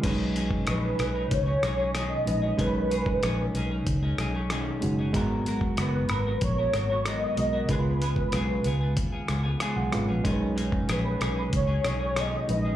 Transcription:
<<
  \new Staff \with { instrumentName = "Soft synth lead" } { \time 4/4 \key b \lydian \tempo 4 = 94 r4 b'4 cis''4 dis''4 | b'2 r2 | r4 b'4 cis''4 dis''4 | b'2 r2 |
r4 b'4 cis''4 dis''4 | }
  \new Staff \with { instrumentName = "Reed electric piano" } { \time 4/4 \key b \lydian <gis cis' dis' b'>4.~ <gis cis' dis' b'>16 r4. r16 <gis cis' dis' b'>8 | <gis cis' dis' ais' b'>4.~ <gis cis' dis' ais' b'>16 r4. r16 <gis cis' dis' fis'>8 | <gis b fis' ais''>4.~ <gis b fis' ais''>16 r4. r16 <gis b fis' ais'>8 | <gis cis' eis' b'>4.~ <gis cis' eis' b'>16 r4 r16 gis''16 fis''16 <gis cis' eis' b' eis''>8 |
<gis cis' dis' ais' b'>4.~ <gis cis' dis' ais' b'>16 r4. r16 <gis cis' dis' b'>8 | }
  \new Staff \with { instrumentName = "Clean electric guitar" } { \time 4/4 \key b \lydian <b, dis fis cis' dis' gis'>8 <fis cis' dis' gis'>8 <dis fis cis' dis' gis'>8 <fis cis' dis' gis'>16 <fis cis' dis' gis'>8 <fis cis' dis' gis'>16 <fis cis' dis' gis'>16 <fis cis' dis' gis'>16 <b, dis fis cis' dis' gis'>8. <fis cis' dis' gis'>16 | <b, dis fis cis' dis' gis'>8 <fis cis' dis' gis'>8 <dis fis cis' dis' gis'>8 <fis cis' dis' gis'>16 <fis cis' dis' gis'>8 <fis cis' dis' gis'>16 <fis cis' dis' gis'>16 <fis cis' dis' gis'>16 <b, dis fis cis' dis' gis'>8. <fis cis' dis' gis'>16 | <gis, dis fis b fis' ais'>8 <fis b fis' ais'>8 <gis, dis fis b fis'>8 <fis b fis' ais'>16 <fis b fis' ais'>8 <fis b fis' ais'>16 <fis b fis' ais'>16 <fis b fis' ais'>16 <gis, dis fis b fis' ais'>8. <fis b fis' ais'>16 | <cis gis b eis' gis'>8 <gis b eis' gis'>8 <cis gis b eis' gis'>8 <gis b eis' gis'>16 <b eis' gis'>8 <b eis' gis'>16 <gis b eis' gis'>16 <b eis' gis'>16 <cis gis b eis' gis'>8. <b eis' gis'>16 |
<b, dis fis cis' dis' gis'>8 <fis cis' dis' gis'>8 <dis fis cis' dis' gis'>8 <fis cis' dis' gis'>16 <fis cis' dis' gis'>8 <fis cis' dis' gis'>16 <fis cis' dis' gis'>16 <fis cis' dis' gis'>16 <b, dis fis cis' dis' gis'>8. <fis cis' dis' gis'>16 | }
  \new Staff \with { instrumentName = "Fingered electric bass" } { \clef bass \time 4/4 \key b \lydian b,,4 ais,,8 b,,8 cis,8 b,,4 ais,,8 | b,,4 ais,,8 b,,8 cis,8 b,,4 fis,,8 | gis,,4 fis,,8 gis,,8 ais,,8 gis,,4 b,,8 | cis,4 b,,8 cis,8 dis,8 cis,8 r16 b,,16 gis,,16 ais,,16 |
b,,4 ais,,8 b,,8 cis,8 b,,4 ais,,8 | }
  \new DrumStaff \with { instrumentName = "Drums" } \drummode { \time 4/4 <cymc hh bd>8 hh16 bd16 <hh ss>8 <hh ss>8 <hh bd>8 <hh ss>8 <hh ss>8 hh8 | <hh bd>8 hh16 bd16 <hh ss>8 hh8 <hh bd>8 <hh ss>8 <hh ss>8 hh8 | <hh bd>8 hh16 bd16 <hh ss>8 <hh ss>8 <hh bd>8 <hh ss>8 <hh ss>8 hh8 | <hh bd>8 hh16 bd16 <hh ss>8 hh8 <hh bd>8 <hh ss>8 <hh ss>8 <hh ss>8 |
<hh bd>8 hh16 bd16 <hh ss>8 <hh ss>8 <hh bd>8 <hh ss>8 <hh ss>8 hh8 | }
>>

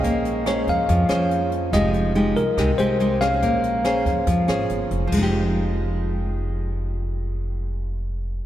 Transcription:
<<
  \new Staff \with { instrumentName = "Tine electric piano" } { \time 4/4 \key f \minor \tempo 4 = 142 ees''4 des''8 f''2 r8 | ees''4. bes'4 c''4 f''8~ | f''2. r4 | r1 |
r1 | }
  \new Staff \with { instrumentName = "Nylon-string guitar" } { \time 4/4 \key f \minor << { <des' aes' c''>4 <des' aes' c''>4. <des' aes' c''>4. | <aes ees' g'>4 <aes ees' g'>8 r8 <aes ees' g'>8 <aes ees' g'>8 <aes ees' g'>8 <des' aes' c''>8~ | <des' aes' c''>4 <des' aes' c''>4 r8 <des' aes' c''>4. | <f aes ees' g'>1~ |
<f aes ees' g'>1 | } \\ { bes2 f2 | f2 c2 | bes2 f2 | r1 |
r1 | } >> }
  \new Staff \with { instrumentName = "Upright bass" } { \clef bass \time 4/4 \key f \minor bes,,4. f,16 r16 f,8 f,4. | f,,4. c,16 r16 c,8 c,4. | bes,,4. f,16 r16 f,8 aes,,8 g,,8 f,,8 | f,,1~ |
f,,1 | }
  \new DrumStaff \with { instrumentName = "Drums" } \drummode { \time 4/4 <hh bd>8 hh8 <hh ss>8 <hh bd>8 <hh bd>8 <hh ss>8 hh8 hh8 | <hh bd ss>8 hh8 hh8 hh8 <hh bd ss>8 hh8 hh8 <hh ss>8 | <hh bd>8 hh8 <hh ss>8 <hh bd>8 <hh bd>8 <hh ss>8 hh8 hh8 | <cymc bd>4 r4 r4 r4 |
r4 r4 r4 r4 | }
>>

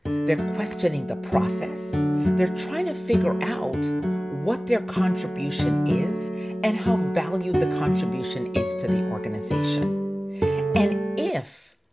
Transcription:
\new Staff \with { instrumentName = "Nylon-string guitar" } { \clef bass \time 6/8 \key d \major \tempo 4. = 65 << { r2. | r2. | r2. | r2. |
fis'4. cis''4. | b'4. a'4. | } \\ { d8 <fis a>4. <fis a>4 | d8 <fis a>4. <fis a>4 | d8 <fis a>4. <fis a>4 | d8 <fis a>4. <fis a>4 |
d8 <fis a>4. <fis a>4 | d8 g4 cis8 <g a>4 | } >> }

